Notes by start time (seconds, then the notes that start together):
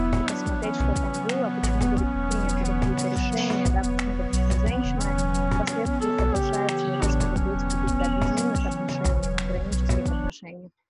Already playing: E1 B3 E4 C#5
0.13 cajon bass
0.28 F#3 D4, finger snap, cajon slap, shaker
0.46 kick, shaker
0.62 E3 C#4, shaker
0.80 B1 C#3, cajon slap
0.96 kick, shaker
1.14 F#3, shaker
1.29 F#3 B3, finger snap, shaker
1.63 A1, cajon slap, shaker
1.81 E1 B3, cajon bass, shaker
1.97 C#4, kick, shaker
2.15 E1
2.30 F#3, shaker
2.49 shaker
2.64 E3 B3, shaker
2.82 C#3, cajon bass
2.97 cajon slap, shaker
3.16 F#3, kick, shaker
3.32 F#3, shaker
3.50 cajon slap
3.65 B1, kick, cajon bass, shaker
3.83 E1 B3, shaker
3.99 B3, finger snap, shaker
4.33 B1 F#3, shaker
4.50 cajon bass, cajon slap, shaker
4.66 E3 B3, kick, shaker
4.84 E1 C#3
5.00 C#4, shaker
5.18 F#3, shaker
5.34 F#3, shaker
5.51 cajon bass
5.67 finger snap, cajon slap, shaker
5.85 B3, kick, shaker
6.01 B3 A4, shaker
6.18 B1, cajon slap
6.35 C#3 G4, kick, shaker
6.53 shaker
6.68 E3, finger snap, shaker
6.86 C#3
7.02 A1 D4, cajon slap, shaker
7.20 E1 F#3, cajon bass, shaker
7.36 F#3 C#4, kick, shaker
7.53 E1
7.70 shaker
7.87 B3, kick, shaker
8.03 B3, shaker
8.22 cajon bass
8.37 F#3, cajon slap, shaker
8.55 kick, shaker
8.71 E3, shaker
8.89 C#3, cajon slap
9.04 B1, kick, cajon bass, shaker
9.22 E1 F#3, shaker
9.38 F#3, finger snap, shaker
9.56 kick
9.72 B1, shaker
9.89 B3, cajon bass, cajon slap, shaker
10.06 E3 B3 D4 E4 F#5, kick, shaker
10.23 E1